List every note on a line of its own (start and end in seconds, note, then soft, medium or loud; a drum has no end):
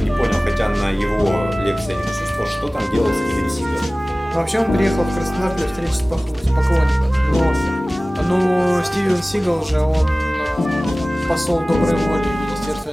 0.00 0.27 F1 medium
0.00 2.90 D3 soft
0.00 1.17 G3 soft
0.00 2.93 C4 soft
0.00 2.95 F4 soft
0.00 2.96 A4 soft
0.09 0.90 D5 medium
0.32 1.15 E1 medium
0.32 snare soft
0.32 hi-hat pedal medium
0.96 1.27 C5 medium
1.18 2.90 A1 medium
1.18 2.93 G3 soft
1.18 2.94 A3 soft
1.18 2.94 E4 soft
1.18 2.95 G4 soft
1.18 brush sweep soft
1.18 snare soft
1.25 1.88 E5 medium
1.86 2.74 D5 medium
2.06 snare soft
2.06 hi-hat pedal soft
2.73 2.97 C5 medium
2.92 4.65 D2 medium
2.92 4.68 D3 soft
2.92 4.69 G#3 soft
2.92 4.70 C4 soft
2.92 4.67 F4 soft
2.92 brush sweep soft
2.92 snare soft
2.98 4.68 A#4 soft
2.98 3.61 C5 medium
3.60 3.91 A#4 medium
3.82 snare soft
3.82 hi-hat pedal soft
3.89 4.48 G#4 medium
4.47 6.20 G4 medium
4.68 5.82 G1 medium
4.68 6.45 G3 soft
4.68 6.45 B3 soft
4.68 6.45 D#4 soft
4.68 6.45 F4 soft
4.68 6.45 A#4 medium
4.68 brush sweep soft
5.57 snare soft
5.57 hi-hat pedal soft
5.86 6.13 B1 medium
6.14 6.42 A#1 medium
6.14 snare soft
6.44 7.58 C2 medium
6.44 brush sweep soft
6.44 snare soft
6.49 7.11 A#4 medium
7.09 7.35 C5 medium
7.28 9.95 D3 soft
7.28 9.96 G3 soft
7.33 9.97 C4 soft
7.33 9.98 F4 soft
7.33 snare soft
7.33 hi-hat pedal medium
7.38 7.89 A#4 medium
7.38 10.00 A#4 soft
7.62 7.89 D#2 medium
7.88 8.18 G2 medium
7.88 8.00 F#4 medium
7.99 9.72 G4 medium
8.20 9.64 G1 medium
8.20 brush sweep soft
8.20 snare soft
9.09 snare soft
9.09 hi-hat pedal soft
9.68 9.95 C2 medium
9.97 11.69 D2 medium
9.97 brush sweep soft
10.02 10.64 C5 medium
10.57 11.73 D3 soft
10.57 11.67 F3 soft
10.57 11.74 A3 medium
10.57 11.73 C4 soft
10.57 11.74 F4 soft
10.62 10.85 D5 medium
10.84 10.92 B4 medium
10.84 snare soft
10.84 hi-hat pedal soft
10.91 11.53 C5 medium
11.52 12.84 G#4 medium
11.68 12.84 F3 soft
11.68 12.84 G#3 soft
11.72 12.84 G1 medium
11.72 12.84 B3 soft
11.72 brush sweep soft
11.72 snare soft
11.77 12.84 G3 medium
11.77 12.84 D4 soft
12.62 snare soft
12.62 hi-hat pedal soft